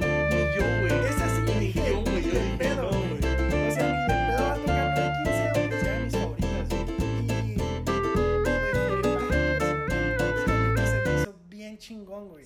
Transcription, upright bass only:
0, 0, Header, 1, 2, 480
1, 0, Start_track
1, 0, Key_signature, 0, "minor"
1, 0, Tempo, 290557
1, 20, Time_signature, 4, 2, 24, 8
1, 18580, End_track
2, 0, Start_track
2, 0, Title_t, "Upright bass"
2, 0, Program_c, 0, 32
2, 10, Note_on_c, 0, 38, 75
2, 782, Note_off_c, 0, 38, 0
2, 972, Note_on_c, 0, 33, 71
2, 1743, Note_off_c, 0, 33, 0
2, 1932, Note_on_c, 0, 33, 85
2, 2703, Note_off_c, 0, 33, 0
2, 2891, Note_on_c, 0, 28, 68
2, 3662, Note_off_c, 0, 28, 0
2, 3834, Note_on_c, 0, 33, 84
2, 4228, Note_off_c, 0, 33, 0
2, 4320, Note_on_c, 0, 33, 66
2, 4736, Note_off_c, 0, 33, 0
2, 4800, Note_on_c, 0, 35, 69
2, 5217, Note_off_c, 0, 35, 0
2, 5281, Note_on_c, 0, 36, 67
2, 5697, Note_off_c, 0, 36, 0
2, 5759, Note_on_c, 0, 38, 80
2, 6535, Note_off_c, 0, 38, 0
2, 6725, Note_on_c, 0, 33, 69
2, 7499, Note_off_c, 0, 33, 0
2, 7700, Note_on_c, 0, 38, 81
2, 8468, Note_off_c, 0, 38, 0
2, 8661, Note_on_c, 0, 33, 74
2, 9428, Note_off_c, 0, 33, 0
2, 9606, Note_on_c, 0, 33, 81
2, 10379, Note_off_c, 0, 33, 0
2, 10557, Note_on_c, 0, 28, 78
2, 11334, Note_off_c, 0, 28, 0
2, 11535, Note_on_c, 0, 33, 82
2, 12304, Note_off_c, 0, 33, 0
2, 12489, Note_on_c, 0, 28, 72
2, 13261, Note_off_c, 0, 28, 0
2, 13455, Note_on_c, 0, 28, 77
2, 14225, Note_off_c, 0, 28, 0
2, 14416, Note_on_c, 0, 35, 72
2, 15185, Note_off_c, 0, 35, 0
2, 15355, Note_on_c, 0, 38, 84
2, 16132, Note_off_c, 0, 38, 0
2, 16314, Note_on_c, 0, 33, 77
2, 17091, Note_off_c, 0, 33, 0
2, 17287, Note_on_c, 0, 33, 85
2, 18059, Note_off_c, 0, 33, 0
2, 18258, Note_on_c, 0, 38, 75
2, 18580, Note_off_c, 0, 38, 0
2, 18580, End_track
0, 0, End_of_file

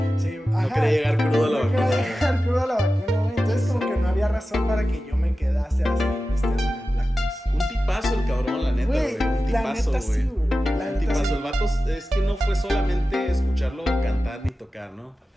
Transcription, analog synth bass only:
0, 0, Header, 1, 2, 480
1, 0, Start_track
1, 0, Tempo, 582524
1, 1103, Time_signature, 4, 2, 24, 8
1, 11936, End_track
2, 0, Start_track
2, 0, Title_t, "Analog synth bass"
2, 0, Program_c, 0, 38
2, 0, Note_on_c, 0, 43, 97
2, 234, Note_off_c, 0, 43, 0
2, 383, Note_on_c, 0, 45, 106
2, 549, Note_off_c, 0, 45, 0
2, 623, Note_on_c, 0, 45, 99
2, 789, Note_off_c, 0, 45, 0
2, 863, Note_on_c, 0, 45, 101
2, 1195, Note_off_c, 0, 45, 0
2, 1343, Note_on_c, 0, 43, 92
2, 1675, Note_off_c, 0, 43, 0
2, 1823, Note_on_c, 0, 41, 98
2, 2155, Note_off_c, 0, 41, 0
2, 2302, Note_on_c, 0, 43, 107
2, 2469, Note_off_c, 0, 43, 0
2, 2543, Note_on_c, 0, 43, 104
2, 2709, Note_off_c, 0, 43, 0
2, 2782, Note_on_c, 0, 43, 96
2, 3115, Note_off_c, 0, 43, 0
2, 3262, Note_on_c, 0, 36, 97
2, 3595, Note_off_c, 0, 36, 0
2, 3744, Note_on_c, 0, 34, 94
2, 4076, Note_off_c, 0, 34, 0
2, 4223, Note_on_c, 0, 36, 110
2, 4389, Note_off_c, 0, 36, 0
2, 4464, Note_on_c, 0, 36, 99
2, 4630, Note_off_c, 0, 36, 0
2, 4705, Note_on_c, 0, 36, 99
2, 5036, Note_off_c, 0, 36, 0
2, 5184, Note_on_c, 0, 31, 97
2, 5516, Note_off_c, 0, 31, 0
2, 5665, Note_on_c, 0, 29, 92
2, 5996, Note_off_c, 0, 29, 0
2, 6145, Note_on_c, 0, 31, 108
2, 6310, Note_off_c, 0, 31, 0
2, 6385, Note_on_c, 0, 31, 104
2, 6550, Note_off_c, 0, 31, 0
2, 6624, Note_on_c, 0, 31, 96
2, 6956, Note_off_c, 0, 31, 0
2, 7104, Note_on_c, 0, 33, 98
2, 7436, Note_off_c, 0, 33, 0
2, 7583, Note_on_c, 0, 31, 100
2, 7915, Note_off_c, 0, 31, 0
2, 8064, Note_on_c, 0, 33, 102
2, 8230, Note_off_c, 0, 33, 0
2, 8303, Note_on_c, 0, 33, 100
2, 8469, Note_off_c, 0, 33, 0
2, 8544, Note_on_c, 0, 33, 98
2, 8876, Note_off_c, 0, 33, 0
2, 9023, Note_on_c, 0, 31, 94
2, 9355, Note_off_c, 0, 31, 0
2, 9505, Note_on_c, 0, 29, 98
2, 9836, Note_off_c, 0, 29, 0
2, 9983, Note_on_c, 0, 31, 111
2, 10149, Note_off_c, 0, 31, 0
2, 10223, Note_on_c, 0, 31, 103
2, 10389, Note_off_c, 0, 31, 0
2, 10463, Note_on_c, 0, 31, 98
2, 10795, Note_off_c, 0, 31, 0
2, 10943, Note_on_c, 0, 36, 92
2, 11275, Note_off_c, 0, 36, 0
2, 11423, Note_on_c, 0, 34, 98
2, 11755, Note_off_c, 0, 34, 0
2, 11902, Note_on_c, 0, 41, 104
2, 11936, Note_off_c, 0, 41, 0
2, 11936, End_track
0, 0, End_of_file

